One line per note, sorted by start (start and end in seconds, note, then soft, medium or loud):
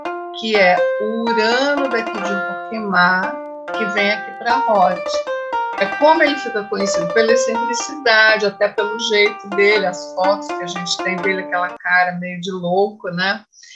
0.05 0.50 F4 medium
0.55 0.76 G4 medium
0.77 1.23 C5 medium
1.27 1.49 A#4 medium
1.51 1.74 G4 medium
1.77 1.83 F4 medium
1.85 1.90 F4 medium
1.91 1.97 F4 medium
1.98 2.04 F4 medium
2.07 2.12 F4 medium
2.15 2.17 F4 medium
2.15 2.24 G4 medium
2.21 3.67 F3 soft
2.25 3.17 F4 medium
3.23 3.68 D4 medium
3.68 6.76 F3 soft
3.74 3.96 F4 medium
3.98 4.44 G4 medium
4.50 4.72 A#4 medium
4.75 4.80 D5 medium
4.82 4.88 D5 soft
4.91 4.95 D5 soft
4.96 5.02 D5 soft
5.06 5.11 D5 medium
5.14 5.19 D5 soft
5.27 5.49 C5 medium
5.53 5.75 A#4 medium
5.73 8.75 G3 soft
5.78 5.84 G4 medium
5.86 5.91 G4 soft
5.92 5.98 G4 medium
6.01 6.06 G4 soft
6.07 6.13 G4 medium
6.15 6.21 G4 soft
6.27 6.74 G4 medium
6.80 6.86 D5 medium
6.87 6.93 D5 soft
6.94 7.00 D5 medium
7.01 7.08 D5 soft
7.10 7.15 D5 medium
7.18 7.23 D5 medium
7.29 7.51 C5 medium
7.55 7.77 A#4 medium
7.80 8.25 G4 medium
8.29 8.73 G4 medium
8.78 9.22 A#4 medium
9.26 9.48 G4 medium
9.52 9.73 F4 medium
9.71 11.17 D3 medium
9.75 10.20 D4 medium
10.24 10.45 D4 medium
10.49 10.70 F4 medium
10.76 10.96 G4 medium
10.99 11.20 F4 medium
11.18 11.77 D3 medium
11.23 11.77 D4 medium
11.69 11.77 A#3 soft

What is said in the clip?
que é o Urano daqui de Roquemar, que vem aqui para Rod. É como ele fica conhecido pela excentricidade, até pelo jeito dele, as fotos que a gente tem dele, aquela cara meio de louco, né?